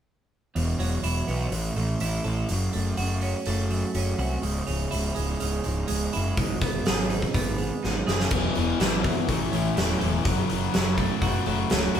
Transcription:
0.56 0.73 E1 medium
0.56 1.52 E2 medium
0.56 open hi-hat medium
0.79 0.97 E1 medium
0.79 1.52 F#3 medium
0.79 open hi-hat soft
1.03 1.21 E1 medium
1.03 1.52 E4 medium
1.03 open hi-hat medium
1.28 1.46 B1 medium
1.28 1.52 B3 medium
1.28 open hi-hat soft
1.52 1.69 A1 medium
1.52 2.49 A2 medium
1.52 open hi-hat medium
1.76 1.94 A1 medium
1.76 2.49 A3 medium
1.76 open hi-hat soft
2.00 2.19 A1 medium
2.00 2.50 E4 medium
2.00 open hi-hat medium
2.24 2.43 A1 medium
2.24 2.49 A4 medium
2.24 open hi-hat soft
2.49 2.68 F#1 medium
2.49 3.71 F#2 medium
2.49 open hi-hat medium
2.73 2.92 F#1 medium
2.73 3.45 A3 soft
2.73 open hi-hat soft
2.97 3.33 F#1 medium
2.97 4.17 F#4 medium
2.97 open hi-hat medium
3.21 3.94 C#4 medium
3.21 open hi-hat soft
3.46 3.82 F#1 medium
3.46 4.44 A3 medium
3.46 open hi-hat medium
3.71 4.44 F#3 medium
3.71 open hi-hat soft
3.95 4.12 F#1 medium
3.95 4.44 C#4 medium
3.95 open hi-hat medium
4.18 4.36 C2 medium
4.18 4.43 F#4 medium
4.18 open hi-hat soft
4.42 4.60 C#1 medium
4.42 5.64 C#2 medium
4.42 open hi-hat medium
4.67 4.86 C#1 medium
4.67 5.39 C#3 medium
4.67 open hi-hat soft
4.91 5.10 C#1 medium
4.91 6.12 E4 medium
4.91 open hi-hat medium
5.15 5.35 C#1 medium
5.15 5.87 G#3 medium
5.15 open hi-hat soft
5.40 5.59 C#1 medium
5.40 6.37 C#3 medium
5.40 open hi-hat medium
5.64 5.83 C#1 medium
5.64 6.36 G#2 medium
5.64 open hi-hat soft
5.88 6.07 C#1 medium
5.88 6.62 G#3 medium
5.88 open hi-hat medium
6.13 6.33 F#1 medium
6.13 6.38 E4 medium
6.13 open hi-hat soft
6.37 6.55 G#1 medium
6.37 7.59 G#2 medium
6.37 kick medium
6.37 open hi-hat medium
6.61 6.79 G#1 medium
6.61 7.33 B3 medium
6.61 kick medium
6.61 open hi-hat medium
6.86 7.23 G#1 medium
6.86 8.06 G#4 medium
6.86 snare loud
6.86 open hi-hat medium
7.10 7.82 D#4 medium
7.10 open hi-hat soft
7.22 kick medium
7.34 7.70 G#1 medium
7.34 8.31 B3 medium
7.34 kick medium
7.34 open hi-hat medium
7.58 8.31 G#3 medium
7.58 open hi-hat soft
7.83 8.02 G#1 medium
7.83 8.31 D#4 medium
7.83 snare soft
8.07 8.25 F#1 medium
8.07 8.31 G#4 medium
8.07 snare medium
8.20 snare medium
8.31 8.48 E1 medium
8.31 8.54 E2 medium
8.31 9.27 E2 medium
8.31 8.54 B2 medium
8.31 8.55 E3 medium
8.31 kick medium
8.31 crash medium
8.55 8.73 E1 medium
8.55 8.78 E2 medium
8.55 8.78 B2 medium
8.55 8.79 E3 medium
8.55 open hi-hat soft
8.79 9.13 G#1 medium
8.79 9.02 E2 medium
8.79 9.03 B2 medium
8.79 9.28 E3 medium
8.79 9.03 E3 medium
8.79 snare loud
8.79 open hi-hat medium
9.03 9.26 E2 medium
9.03 9.27 B2 medium
9.03 9.27 E3 medium
9.03 9.28 F#3 medium
9.03 kick medium
9.03 open hi-hat soft
9.28 9.46 A1 medium
9.28 10.24 A2 medium
9.28 9.52 A2 medium
9.28 9.53 E3 medium
9.28 9.53 A3 medium
9.28 kick medium
9.28 open hi-hat medium
9.52 9.69 A1 medium
9.52 9.75 A2 medium
9.52 9.76 E3 medium
9.52 9.76 A3 medium
9.52 10.98 C#4 medium
9.52 open hi-hat soft
9.76 9.94 E1 medium
9.76 9.99 A2 medium
9.76 9.99 E3 medium
9.76 10.00 A3 medium
9.76 10.25 E4 medium
9.76 snare medium
9.76 open hi-hat medium
10.00 10.19 E1 medium
10.00 10.23 A2 medium
10.00 10.23 E3 medium
10.00 10.24 A3 medium
10.00 10.25 A4 medium
10.00 open hi-hat soft
10.24 10.42 F#1 medium
10.24 11.46 F#2 medium
10.24 10.47 F#2 medium
10.24 10.48 C#3 medium
10.24 10.48 F#3 medium
10.24 kick medium
10.24 open hi-hat medium
10.49 10.68 F#1 medium
10.49 10.71 F#2 medium
10.49 10.72 C#3 medium
10.49 10.73 F#3 medium
10.49 open hi-hat medium
10.72 11.09 F#1 medium
10.72 10.97 F#2 medium
10.72 10.97 C#3 medium
10.72 11.94 F#3 medium
10.72 10.98 F#3 loud
10.72 snare medium
10.72 open hi-hat medium
10.98 11.20 F#2 medium
10.98 11.20 C#3 medium
10.98 11.21 F#3 medium
10.98 11.46 A3 medium
10.98 kick medium
10.98 open hi-hat soft
11.21 11.39 F#1 medium
11.21 11.45 F#2 medium
11.21 11.46 C#3 medium
11.21 11.46 F#3 medium
11.21 11.94 F#4 medium
11.21 kick medium
11.21 open hi-hat medium
11.46 11.63 F#1 medium
11.46 11.70 F#2 medium
11.46 11.70 C#3 medium
11.46 11.70 F#3 medium
11.46 12.00 A3 medium
11.46 open hi-hat soft
11.70 11.88 C#1 medium
11.70 11.93 F#2 medium
11.70 11.94 C#3 medium
11.70 11.94 F#3 medium
11.70 12.00 C#4 medium
11.70 snare loud
11.70 open hi-hat medium
11.95 12.00 D#1 medium
11.95 12.00 F#2 medium
11.95 12.00 C#3 medium
11.95 12.00 F#3 medium
11.95 12.00 F#4 medium
11.95 open hi-hat soft

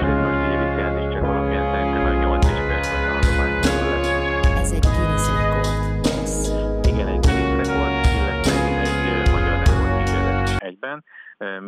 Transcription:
0.00 1.18 C#2 medium
0.00 1.18 C#3 soft
0.00 4.79 F3 medium
0.00 4.79 G#3 medium
0.00 0.77 G#3 medium
0.00 1.18 G#3 medium
0.00 4.79 C#4 medium
0.00 0.77 C#4 medium
0.00 1.19 C#4 medium
0.00 0.77 F4 medium
0.00 0.92 F4 medium
0.00 4.79 G#4 medium
0.00 0.77 G#4 medium
1.21 1.98 C#2 medium
1.21 1.97 G#3 medium
1.21 1.98 C#4 medium
1.21 2.40 C#4 medium
1.21 1.98 F4 medium
1.21 2.40 F4 medium
1.21 2.40 G#4 medium
1.21 1.98 B4 medium
2.02 2.39 B1 medium
2.42 3.59 C#2 medium
2.42 3.60 C#3 medium
2.42 3.18 G#3 medium
2.42 3.18 C#4 medium
2.42 3.18 F4 medium
2.42 3.60 F4 medium
2.42 3.60 G#4 medium
2.42 3.64 B4 medium
2.42 3.19 A#5 medium
2.42 kick loud
2.42 closed hi-hat medium
2.42 tambourine soft
2.83 closed hi-hat soft
3.23 kick medium
3.23 closed hi-hat medium
3.23 tambourine medium
3.61 4.40 C#2 medium
3.61 4.38 G#3 medium
3.61 4.38 C#4 medium
3.61 4.38 F4 medium
3.61 4.38 A#4 medium
3.61 4.68 C#5 medium
3.61 closed hi-hat medium
3.61 tambourine medium
3.65 4.68 F4 medium
3.65 4.68 G#4 medium
3.65 snare loud
4.04 closed hi-hat soft
4.04 tambourine soft
4.44 4.81 F#1 medium
4.44 kick medium
4.44 closed hi-hat soft
4.83 6.00 G#1 medium
4.83 6.01 G#2 medium
4.83 7.21 D#3 medium
4.83 7.21 G#3 soft
4.83 5.59 G#3 medium
4.83 5.59 B3 medium
4.83 7.21 B3 soft
4.83 5.59 D#4 medium
4.83 7.21 G#4 medium
4.83 5.60 G#4 medium
4.83 6.01 G#4 medium
4.83 6.01 B4 medium
4.83 5.75 D#5 medium
4.83 kick loud
4.83 closed hi-hat medium
4.83 tambourine soft
5.24 closed hi-hat soft
5.64 closed hi-hat medium
5.64 tambourine medium
6.04 6.81 G#1 medium
6.04 6.80 G#3 medium
6.04 6.80 B3 medium
6.04 6.80 D#4 medium
6.04 6.45 A#4 medium
6.04 snare loud
6.04 closed hi-hat medium
6.04 tambourine medium
6.44 6.83 B4 soft
6.44 6.83 D#5 medium
6.44 closed hi-hat soft
6.44 tambourine soft
6.84 7.22 B1 medium
6.84 7.03 G#4 medium
6.84 7.04 B4 medium
6.84 kick medium
6.84 closed hi-hat soft
7.04 7.43 F4 soft
7.04 7.43 G#4 medium
7.23 8.41 C#2 medium
7.23 8.41 C#3 medium
7.23 8.46 F#3 medium
7.23 7.99 A#3 medium
7.23 8.46 A#3 medium
7.23 8.00 C#4 medium
7.23 8.46 C#4 medium
7.23 8.00 F#4 medium
7.23 7.32 G#4 medium
7.23 7.32 A4 medium
7.23 kick loud
7.23 closed hi-hat medium
7.23 tambourine soft
7.27 8.43 A#3 medium
7.27 7.66 C#4 medium
7.27 7.64 F#4 medium
7.27 8.04 A#4 medium
7.32 8.49 A#4 medium
7.64 8.43 C#4 medium
7.64 8.43 F#4 medium
7.64 8.47 A#4 loud
7.64 closed hi-hat soft
8.04 kick medium
8.04 closed hi-hat soft
8.04 tambourine medium
8.44 9.22 C#2 medium
8.44 9.62 C#3 medium
8.44 9.67 F3 medium
8.44 9.21 B3 medium
8.44 9.67 B3 soft
8.44 9.63 B3 medium
8.44 9.21 C#4 medium
8.44 9.66 C#4 medium
8.44 9.21 F4 medium
8.44 9.63 F4 medium
8.44 9.21 G#4 medium
8.44 9.66 G#4 medium
8.44 snare loud
8.44 closed hi-hat medium
8.44 tambourine medium
8.48 9.68 G#4 medium
8.85 closed hi-hat soft
8.85 tambourine soft
9.26 9.63 F1 medium
9.26 kick medium
9.26 closed hi-hat soft
9.65 10.59 F#1 loud
9.65 10.59 F#3 medium
9.65 10.41 A#3 medium
9.65 10.59 A#3 medium
9.65 10.42 C#4 medium
9.65 10.59 C#4 medium
9.65 10.59 C#4 soft
9.65 10.42 F#4 medium
9.65 9.73 G#4 medium
9.65 10.42 A#4 medium
9.65 kick loud
9.65 closed hi-hat medium
9.65 tambourine soft
9.70 10.59 F#4 medium
9.70 10.59 A#4 medium
10.07 closed hi-hat soft
10.47 closed hi-hat soft
10.47 tambourine medium

